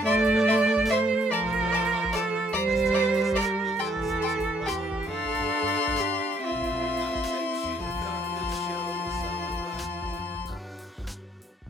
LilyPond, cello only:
\new Staff \with { instrumentName = "Cello" } { \time 6/8 \key f \major \tempo 4. = 45 d''4 c''8 bes'4 a'8 | c''4 bes'8 a'4 g'8 | a'4 g'8 f'4 e'8 | f'2~ f'8 r8 | }